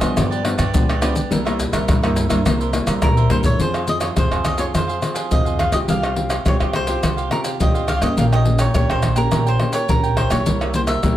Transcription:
Already playing: C3
0.00 C2 F3 B3 D4 G#4 C5 D#5, pandeiro, tamborim, maracas, surdo
0.16 G2 F4 G4 B4 D5, pandeiro, tamborim, maracas, surdo
0.31 G4 B4 D5, pandeiro, maracas
0.44 F3 B3 D4, muted cavaquinho stroke, pandeiro, tamborim
0.58 G2 G4 B4 D5, pandeiro, tamborim, maracas, surdo
0.74 C#2 F3 B3 D4, pandeiro, maracas, surdo
0.88 G4 B4 D5, pandeiro, tamborim, maracas
1.01 F3 B3 D4 F4 G4 B4 D5, pandeiro, tamborim, maracas
1.15 G4 B4 D5, pandeiro, maracas, surdo
1.30 C2 C3 G3 A#3 E4 A#4 C5 E5, pandeiro, maracas, surdo
1.45 G3 A#3 E4 A#4 C5 E5, pandeiro, tamborim, maracas
1.60 muted cavaquinho stroke, pandeiro, maracas, surdo
1.72 C2 A#4 C5 E5, pandeiro, tamborim, maracas, surdo
1.88 G2 E4 A#4 C5 E5, pandeiro, tamborim, maracas, surdo
2.02 G3 A#3 E4 A#4 C5 E5, pandeiro, tamborim, maracas
2.16 pandeiro, maracas
2.29 G2 G3 A#3 E4 A#4 C5 E5, pandeiro, tamborim, maracas, surdo
2.45 C2 C3 G3 A#3 E4 A#4 C5 E5, pandeiro, tamborim, maracas, surdo
2.60 A#4 C5 E5, pandeiro, maracas
2.73 G3 A#3 E4, muted cavaquinho stroke, pandeiro, tamborim, maracas
2.86 C2 A#4 C5 E5, pandeiro, tamborim, maracas, surdo
3.02 G2 A#2 A#4, pandeiro, tamborim, maracas, surdo
3.17 A#4 C5 E5, pandeiro, maracas
3.30 G2 G3 A#3 E4 A#4 C5 E5, pandeiro, surdo
3.44 A#4 C5 C#5 E5, pandeiro, maracas, surdo
3.59 F2 F3 C4 F4 G#4 C5 F5, pandeiro, maracas, surdo
3.74 G#4 C5 F5, pandeiro, tamborim, maracas
3.87 C4 F4 G#4 D#5, muted cavaquinho stroke, pandeiro, maracas
4.00 G#4 C5 C#5 D#5 F5, pandeiro, tamborim, maracas
4.16 F2 C3 C4 F4 G#4 C5 F5, pandeiro, tamborim, maracas, surdo
4.31 F2 G#4 C5 F5, pandeiro, tamborim, maracas
4.45 D#5, pandeiro, tamborim, maracas
4.57 C4 F4 G#4 C5 C#5 F5, pandeiro, maracas
4.73 F2 F3 F4 G#4 C5 F5, pandeiro, tamborim, maracas, surdo
4.88 G#4 C5 F5, pandeiro, maracas
5.01 C4 F4 G#4, muted cavaquinho stroke, pandeiro, tamborim, maracas
5.15 G#4 C5 F5, pandeiro, maracas
5.31 F2 C3 C4 F4 G#4 D#5, pandeiro, maracas, surdo
5.45 G#4 C5 F5, pandeiro, maracas
5.58 F4 G#4 C5 F5, pandeiro, tamborim
5.72 C#2 C4 F4 G4 G#4 C5 D#5 F5, pandeiro, tamborim, maracas
5.88 C2 C3 F4 G4 C5 F5, pandeiro, maracas, surdo
6.02 G4 C5 F5, pandeiro, tamborim, maracas
6.16 C4 F4 G4, muted cavaquinho stroke, pandeiro
6.29 G4 C5 F5, pandeiro, tamborim, maracas
6.45 C2 G2 C4 F4 G4 C5 C#5 F5, pandeiro, tamborim, maracas, surdo
6.59 C2 G4 C5 F5, pandeiro, tamborim, maracas
6.73 C5, pandeiro, tamborim
6.87 C4 F4 G4 C5 F5, pandeiro, maracas
7.02 C2 C3 F4 G4 C5 F5, pandeiro, tamborim, maracas, surdo
7.17 G4 C5 F5, pandeiro, maracas
7.31 C4 F4 G4 A#4, muted cavaquinho stroke, pandeiro, tamborim
7.44 G4 C5 F5, pandeiro, maracas
7.60 C2 G2 C4 F4 G4 D#5, pandeiro, maracas, surdo
7.75 G4 C5 F5, pandeiro, maracas
7.87 F4 G4 C5 F5, pandeiro, tamborim, maracas
8.01 G2 A#3 C#4 G4 C5 D#5 F5, pandeiro, tamborim, maracas
8.17 A#1 A#2 G4 A#4 C#5 F5 G5, pandeiro, maracas, surdo
8.32 A#4 C#5 D#5 G5, pandeiro, tamborim, maracas
8.45 A#3 C#4 G4, muted cavaquinho stroke, pandeiro
8.59 A#4 C#5 G5, pandeiro, tamborim, maracas
8.74 A#1 A#2 A#3 C#4 G4 A#4 C#5 G5, pandeiro, tamborim, maracas, surdo
8.89 A#1 A#4 C5 C#5 G5, pandeiro, tamborim, maracas
9.03 pandeiro, tamborim, maracas, surdo
9.16 A#3 C#4 G4 A#4 C#5 G5, pandeiro, maracas
9.31 A#1 A#2 G4 A#4 C#5 G5, pandeiro, tamborim, maracas, surdo
9.46 A#4 C5 C#5 G5, pandeiro, maracas
9.59 A#3 C#4 G4, muted cavaquinho stroke, pandeiro, tamborim
9.73 A#4 C#5 G5, pandeiro, maracas
9.89 A#1 A#2 A#3 C#4 G4 A#4, pandeiro, maracas, surdo
10.03 A#4 C#5 G5, pandeiro, maracas
10.17 G4 A#4 C5 C#5 G5, pandeiro, tamborim
10.30 B1 A#3 E4 G4 A#4 C#5 G5, pandeiro, tamborim, maracas
10.46 C2 C3 E4 A#4 C5 E5, pandeiro, maracas, surdo
10.61 A#4 C5 E5, pandeiro, tamborim, maracas
10.73 A#3 E4 G4 C5, muted cavaquinho stroke, pandeiro, maracas
10.87 A#4 C5 E5, pandeiro, tamborim, maracas
11.03 C2 G2 A#3 E4 G4 A#4 C5 E5, pandeiro, tamborim, maracas, surdo

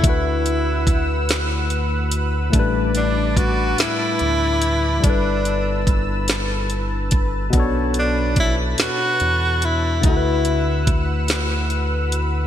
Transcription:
0.00 D3 A3 B4 F#5 E6, kick, closed hi-hat
0.04 D2 E4 F#4
0.09 B4
0.46 closed hi-hat
0.87 kick, closed hi-hat
1.29 snare, closed hi-hat
1.70 closed hi-hat
2.11 closed hi-hat
2.50 A2 A3 D6, kick, closed hi-hat
2.54 A1 G3 D4 A5
2.59 B4
2.95 D4, closed hi-hat
3.37 F#4, kick, closed hi-hat
3.78 D2 E4, snare, closed hi-hat
4.19 D2, closed hi-hat
4.62 closed hi-hat
5.00 G1 G3 D4 A5 E6, kick, closed hi-hat
5.04 D4 E4 A4
5.10 B4
5.45 closed hi-hat
5.87 kick, closed hi-hat
6.28 snare, closed hi-hat
6.70 closed hi-hat
7.11 kick, closed hi-hat
7.50 B2 B3 B4, kick, closed hi-hat
7.54 B1 D4 A4
7.60 C#5
7.94 closed hi-hat
7.99 D4
8.36 E4, kick, closed hi-hat
8.78 E2 F#4, snare, closed hi-hat
9.20 E2, closed hi-hat
9.62 E4, closed hi-hat
10.00 D3 A3, kick, closed hi-hat
10.04 D2 E4 F#4 B4 F#5 E6
10.09 A4
10.17 B4
10.45 closed hi-hat
10.87 kick, closed hi-hat
11.28 snare, closed hi-hat
11.70 closed hi-hat
12.12 closed hi-hat

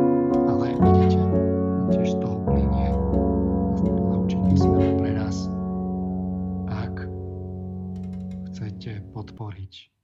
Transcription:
Already playing: C#3 B3 C#4 F4
0.30 B3 C#4 F4
0.80 F#2 A3 F#4
1.32 F#3 A3 C#4
1.88 F#3 A3 C#4
2.47 C#2
3.12 F#3 A3 C#4
3.82 F#3 A3 C#4
4.43 F#2
4.51 C#3
4.60 F#3 F#4
4.68 A3
4.77 C#4

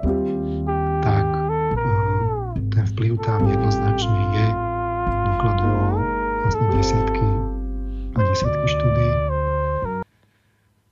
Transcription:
Already playing: E5
0.03 D#2 G3 C4 F4
0.09 G4
0.67 G4
1.49 A4
1.71 A#1
1.76 A#4
2.56 G#1
3.18 A4
3.39 A1 G3 C4 F4 A4
3.46 G4
4.02 F4
5.07 G#1
5.62 G#3 A#3 D#4
5.67 C5
5.96 A#4
6.47 muted upright bass stroke
6.54 A4
6.69 C4 G4
6.74 G1 F4
6.81 C5
8.15 C5, muted upright bass stroke
8.42 D2 D5
9.29 C5
9.82 F#2 A#4

